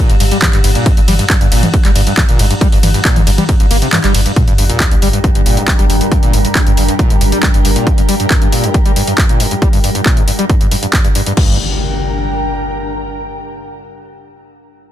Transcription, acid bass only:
0.00 0.11 A#2 medium
0.10 0.16 G2 loud
0.20 0.24 G2 medium
0.32 0.37 G3 medium
0.42 0.48 G2 loud
0.53 0.59 G2 medium
0.64 0.70 G2 medium
0.75 0.88 A#2 medium
0.86 0.92 G2 loud
0.97 1.01 G2 medium
1.08 1.14 G3 medium
1.19 1.25 G2 loud
1.30 1.36 G2 medium
1.41 1.47 G2 medium
1.52 1.64 A#2 medium
1.63 1.69 G2 loud
1.74 1.77 G2 medium
1.85 1.91 G3 medium
1.96 2.02 G2 loud
2.07 2.13 G2 medium
2.17 2.24 G2 medium
2.29 2.41 A#2 medium
2.39 2.45 G2 loud
2.51 2.54 G2 medium
2.61 2.67 G3 medium
2.72 2.78 G2 loud
2.83 2.89 G2 medium
2.94 3.00 G2 medium
3.05 3.18 A#2 medium
3.16 3.22 G2 loud
3.27 3.31 G2 medium
3.38 3.44 G3 medium
3.49 3.55 G2 loud
3.60 3.66 G2 medium
3.71 3.77 A#3 medium
3.82 3.88 C3 medium
3.93 3.99 G2 medium
4.04 4.13 G3 medium
4.15 4.21 G2 medium
4.26 4.32 G2 medium
4.36 4.43 G2 loud
4.48 4.54 G2 medium
4.58 4.64 G2 medium
4.70 4.82 A#2 medium
4.80 4.86 G2 loud
4.91 4.95 G2 medium
5.02 5.08 G3 medium
5.13 5.19 G2 loud
5.24 5.30 G2 medium
5.35 5.41 G2 medium
5.46 5.59 A#2 medium
5.57 5.63 G2 loud
5.68 5.71 G2 medium
5.79 5.85 G3 medium
5.90 5.96 G2 loud
6.01 6.07 G2 medium
6.12 6.18 G2 medium
6.23 6.35 A#2 medium
6.33 6.40 G2 loud
6.45 6.48 G2 medium
6.55 6.62 G3 medium
6.67 6.72 G2 loud
6.77 6.83 G2 medium
6.88 6.94 G2 medium
6.99 7.12 A#2 medium
7.10 7.16 G2 loud
7.21 7.25 G2 medium
7.32 7.38 G3 medium
7.43 7.49 G2 loud
7.54 7.60 G2 medium
7.65 7.71 G2 medium
7.76 7.88 A#2 medium
7.87 7.93 G2 loud
7.98 8.02 G2 medium
8.09 8.15 G3 medium
8.20 8.26 G2 loud
8.31 8.37 G2 medium
8.42 8.48 G2 medium
8.52 8.65 A#2 medium
8.64 8.70 G2 loud
8.74 8.78 G2 medium
8.86 8.91 G3 medium
8.96 9.02 G2 loud
9.07 9.13 G2 medium
9.18 9.24 G2 medium
9.29 9.42 A#2 medium
9.40 9.46 G2 loud
9.51 9.55 G2 medium
9.62 9.68 G3 medium
9.73 9.79 G2 loud
9.84 9.90 G2 medium
9.95 10.01 G2 medium
10.06 10.18 A#2 medium
10.17 10.23 G2 loud
10.28 10.31 G2 medium
10.39 10.45 G3 medium
10.50 10.56 G2 loud
10.61 10.67 G2 medium
10.71 10.75 G2 loud
10.83 10.86 G2 medium
10.93 10.99 G2 medium
11.05 11.08 G2 medium
11.15 11.21 G2 medium
11.26 11.32 G2 medium
11.37 11.57 G2 medium

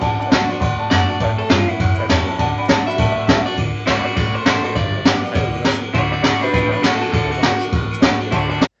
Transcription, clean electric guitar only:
0.90 1.19 D5 loud
1.38 1.50 A4 medium
1.50 1.68 F4 loud
1.68 2.26 E4 medium
2.87 3.45 E5 loud
3.46 3.57 D5 loud
3.86 4.04 F#4 medium
3.86 4.04 D5 loud
4.05 4.14 F#4 medium
4.05 4.15 D5 medium
4.16 4.34 F#4 medium
4.16 4.35 D5 medium
4.34 4.44 A4 medium
4.34 4.45 C5 medium
4.46 4.63 A4 medium
4.46 4.63 C5 medium
4.64 4.75 A4 medium
4.64 4.75 C5 medium
4.75 5.62 D5 loud
5.94 6.11 F#4 medium
5.94 6.12 D5 loud
6.12 6.22 F#4 medium
6.12 6.22 D5 loud
6.23 6.41 F#4 medium
6.23 6.42 D5 loud
6.41 6.52 D4 medium
6.41 6.52 B4 medium
6.53 6.71 D4 medium
6.53 6.71 B4 loud
6.72 6.83 D4 medium
6.72 6.83 B4 medium
6.82 7.00 F#4 medium
6.82 7.00 A4 medium
7.01 7.11 F#4 medium
7.01 7.11 A4 medium
7.12 7.30 F#4 medium
7.12 7.31 A4 medium
7.31 7.60 F#4 loud
8.31 8.48 F#4 medium
8.31 8.49 D5 medium
8.49 8.60 F#4 medium
8.49 8.60 D5 medium
8.61 8.67 F#4 medium
8.61 8.67 D5 medium

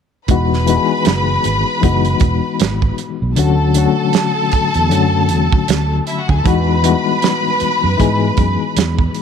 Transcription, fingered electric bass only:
0.29 0.76 E1 medium
1.06 1.36 F#1 medium
1.45 1.62 G#1 medium
1.83 2.13 F#1 medium
2.21 2.39 E1 medium
2.61 2.91 G#1 medium
3.22 3.34 B1 medium
3.37 3.85 D2 medium
4.53 muted fingered electric bass stroke soft
4.75 4.92 E2 medium
4.92 5.31 F#2 medium
5.31 5.48 E2 medium
5.69 5.99 D2 medium
6.29 6.42 D2 medium
6.46 6.93 E2 loud
7.62 muted fingered electric bass stroke soft
7.84 7.96 F#2 medium
8.00 8.30 G#2 medium
8.38 8.55 F#2 medium
8.77 9.07 E2 medium

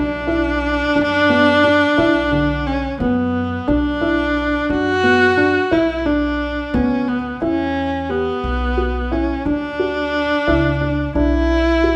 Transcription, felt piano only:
0.00 0.14 D4 medium
0.27 0.69 E4 medium
0.96 1.16 D4 medium
1.29 1.50 B3 medium
1.64 1.85 D4 medium
1.98 2.19 E4 medium
2.32 2.74 D3 medium
3.00 3.42 B3 medium
3.68 3.89 D4 medium
4.01 4.43 E4 medium
4.70 4.91 D4 medium
5.03 5.25 B3 medium
5.37 5.59 D4 medium
5.71 5.93 E4 medium
6.06 6.48 D4 medium
6.74 7.16 B3 medium
7.42 7.84 E4 medium
8.09 8.51 G4 soft
8.77 8.99 F#4 medium
9.12 9.33 E4 medium
9.46 9.67 D4 medium
9.79 10.21 F#4 medium
10.47 10.68 E4 medium
10.81 11.02 D4 medium
11.15 11.57 D4 medium
11.84 11.95 F#4 medium

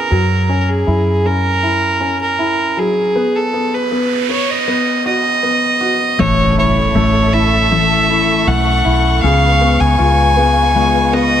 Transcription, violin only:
0.00 0.61 A#4 medium
0.61 0.70 A#4 soft
0.69 1.28 G#4 medium
1.26 2.21 A#4 medium
2.22 2.81 A#4 medium
2.79 3.38 G#4 medium
3.36 3.76 A4 medium
3.75 4.30 B4 medium
4.32 4.52 C#5 medium
4.51 5.06 D#5 medium
5.07 6.21 D#5 medium
6.20 6.58 C#5 medium
6.59 7.35 C#5 medium
7.33 8.49 E5 medium
8.47 9.23 F#5 medium
9.24 9.82 F5 loud
9.81 11.15 G#5 medium
11.14 11.40 D#5 loud

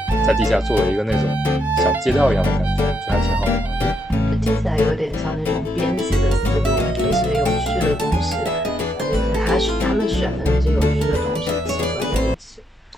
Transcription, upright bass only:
0.08 0.89 A1 medium
1.09 1.90 D2 medium
2.08 2.89 G1 loud
3.09 3.90 E1 medium
4.10 4.91 A1 medium
5.10 5.91 A1 medium
6.10 6.38 F#1 medium
6.43 6.72 G#1 medium
6.77 7.06 A#1 medium
7.10 7.91 B1 medium
8.12 8.92 E2 medium
9.12 9.92 A1 loud
10.11 10.38 B1 medium
10.45 10.74 C2 medium
10.78 11.07 D2 medium
11.12 11.92 E2 medium
12.12 12.34 A1 loud

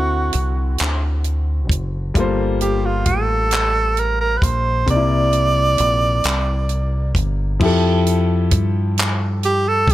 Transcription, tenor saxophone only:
0.00 0.80 F#4 medium
2.61 2.87 G4 medium
2.86 3.08 F4 medium
3.06 4.01 A4 loud
4.00 4.20 A#4 medium
4.21 4.39 A#4 medium
4.37 4.45 B4 medium
4.43 4.88 C5 medium
4.90 7.13 D5 loud
9.45 9.70 G4 loud
9.68 9.93 A4 loud

